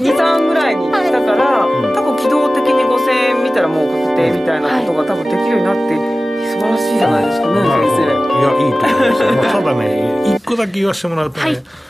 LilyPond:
<<
  \new Staff \with { instrumentName = "Clean electric guitar" } { \time 12/8 \key d \phrygian \tempo 4. = 46 d''4. c''8 d''8 c''8 c''2. | r2 g''16 f''16 d''16 cis''16 c''16 d''16 cis''16 c''16 c''4 r4 | }
  \new Staff \with { instrumentName = "Tonewheel organ" } { \time 12/8 \key d \phrygian <c' d' fis' a'>1. | <bes d' g' bes'>2. <c' d' fis' a'>2. | }
>>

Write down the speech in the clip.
23ぐらいにしたから、はい、多分機動的に5000円見たらもう確定みたいなことが多分できるようになって、素晴らしいじゃないですかね、うん、先生。いやいいと思います、 まあ、ただね一個だけ言わせてもらうとね、はい、